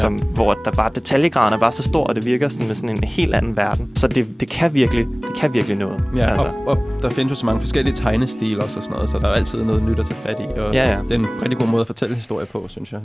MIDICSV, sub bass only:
0, 0, Header, 1, 2, 480
1, 0, Start_track
1, 0, Key_signature, 4, "major"
1, 0, Tempo, 750000
1, 1187, Time_signature, 4, 2, 24, 8
1, 7544, End_track
2, 0, Start_track
2, 0, Title_t, "Sub bass"
2, 0, Program_c, 0, 38
2, 3110, Note_on_c, 0, 28, 109
2, 3314, Note_off_c, 0, 28, 0
2, 3834, Note_on_c, 0, 30, 94
2, 4036, Note_off_c, 0, 30, 0
2, 4215, Note_on_c, 0, 32, 47
2, 4253, Note_off_c, 0, 32, 0
2, 4308, Note_on_c, 0, 32, 95
2, 4513, Note_off_c, 0, 32, 0
2, 4792, Note_on_c, 0, 34, 98
2, 4995, Note_off_c, 0, 34, 0
2, 5029, Note_on_c, 0, 35, 113
2, 5233, Note_off_c, 0, 35, 0
2, 5747, Note_on_c, 0, 37, 102
2, 5952, Note_off_c, 0, 37, 0
2, 6132, Note_on_c, 0, 39, 47
2, 6170, Note_off_c, 0, 39, 0
2, 6229, Note_on_c, 0, 39, 94
2, 6433, Note_off_c, 0, 39, 0
2, 6712, Note_on_c, 0, 27, 95
2, 6915, Note_off_c, 0, 27, 0
2, 6948, Note_on_c, 0, 28, 106
2, 7152, Note_off_c, 0, 28, 0
2, 7544, End_track
0, 0, End_of_file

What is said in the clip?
som, hvor der bare detaljegraden er bare så stor, og det virker sådan med sådan en helt anden verden. Så det, det kan virkelig, det kan virkelig noget. Ja, altså. og, og, der findes jo så mange forskellige tegnestiler også og sådan noget, så der er altid noget nyt at tage fat i. Og Ja, ja. det er en rigtig god måde at fortælle historie på, synes jeg.